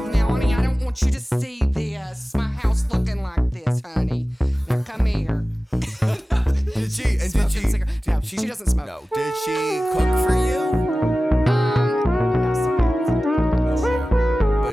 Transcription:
Already playing: analog polysynth G#3 C#4 E4 B4
0.14 analog synth bass A1
0.29 analog synth bass B1
0.43 analog synth bass A#1
0.58 analog synth bass B1
1.02 analog synth bass C#2
1.17 analog synth bass B2
1.32 analog synth bass B2
1.61 analog synth bass C#2
1.76 analog synth bass D#2
2.05 analog synth bass B1
2.34 analog synth bass C#2
2.64 analog synth bass A#1
2.93 analog synth bass B1
3.37 analog synth bass B1
3.52 analog synth bass B2
3.67 analog synth bass B2
3.96 analog synth bass B1
4.11 analog synth bass B1
4.41 analog synth bass C#2
4.70 analog synth bass B2
4.99 analog synth bass B1
5.14 analog synth bass G#1
5.29 analog synth bass A1
5.73 analog synth bass B1
5.87 analog synth bass A2
6.02 analog synth bass A2
6.32 analog synth bass B1
6.46 analog synth bass C#2
6.76 analog synth bass A1
7.05 analog synth bass B1
7.35 analog synth bass G#1
7.64 analog synth bass A1
8.08 analog synth bass A1
8.23 analog synth bass A2
8.37 analog synth bass A2
8.67 analog synth bass B1
9.11 analog synth lead A4
9.40 analog synth lead A4
9.70 analog synth lead F#4
9.99 analog synth bass B1, analog polysynth C#4 D#4 F#4 A#4
10.29 analog synth bass B1
10.73 analog synth bass A#1
10.88 analog synth lead D#4
11.02 analog synth bass A#1
11.31 analog synth bass B1
11.46 analog synth bass B2, analog synth lead G#4
11.76 analog synth bass B2, analog synth lead G#4
12.05 analog synth bass B1, analog synth lead F#4
12.20 analog synth bass A#1
12.34 analog synth bass B1
12.79 analog synth bass A#1
12.84 analog synth lead E4
13.08 analog synth bass B1
13.23 analog synth lead D#4
13.38 analog synth bass A#1
13.53 analog synth bass B1
13.82 analog synth bass C#2, analog synth lead B4
14.11 analog synth bass A#1, analog synth lead B4
14.40 analog synth bass G#1, analog synth lead G#4

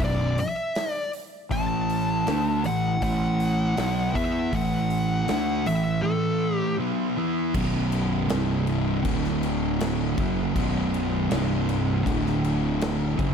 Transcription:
Already playing: distorted electric guitar B1
0.00 fingered electric bass B0, distorted electric guitar F#2 B2, kick, open hi-hat
0.05 lead electric guitar D5
0.38 lead electric guitar E5, open hi-hat
0.75 snare, open hi-hat
0.92 lead electric guitar D5
1.13 open hi-hat
1.50 fingered electric bass A1, distorted electric guitar A2 E3 A3, lead electric guitar A5, kick, open hi-hat
1.90 open hi-hat
2.26 fingered electric bass D2, distorted electric guitar D3 A3 D4, snare, open hi-hat
2.64 fingered electric bass A1, distorted electric guitar A2 E3, lead electric guitar F#5, open hi-hat
3.00 fingered electric bass A1, distorted electric guitar A2 E3 A3, lead electric guitar F#5, kick, open hi-hat
3.40 open hi-hat
3.76 fingered electric bass B1, distorted electric guitar B2 F#3 B3, snare, open hi-hat
4.14 fingered electric bass E2, distorted electric guitar E3 B3 E4, lead electric guitar E5, kick, open hi-hat
4.51 fingered electric bass A1, distorted electric guitar A2 E3 A3, lead electric guitar F#5, kick, open hi-hat
4.90 open hi-hat
5.28 fingered electric bass D2, distorted electric guitar D3 A3 D4, snare, open hi-hat
5.66 fingered electric bass A1, distorted electric guitar A2 E3, lead electric guitar E5, open hi-hat
6.02 distorted electric guitar A2 E3 A3, lead electric guitar A4
6.55 lead electric guitar G4
6.79 distorted electric guitar B2 F#3 B3
7.17 distorted electric guitar E3 B3 E4
7.54 fingered electric bass B0, distorted electric guitar B1 F#2 B2, kick, crash
7.92 crash
8.29 fingered electric bass C1, distorted electric guitar C2 G2 C3, snare, crash
8.67 crash
9.05 fingered electric bass D1, distorted electric guitar D2 A2 D3, kick, crash
9.24 snare
9.43 crash
9.80 snare, crash
10.18 fingered electric bass F#1, distorted electric guitar F#2 C#3 F#3, kick, crash
10.56 fingered electric bass B0, distorted electric guitar B1 F#2 B2, kick, crash
10.94 crash
11.31 fingered electric bass C1, distorted electric guitar C2 G2 C3, snare, crash
11.69 crash
12.06 fingered electric bass D1, distorted electric guitar D2 A2 D3, kick, crash
12.26 snare
12.44 crash
12.81 snare, crash
13.18 fingered electric bass F#1, distorted electric guitar F#2 C#3 F#3, kick, crash

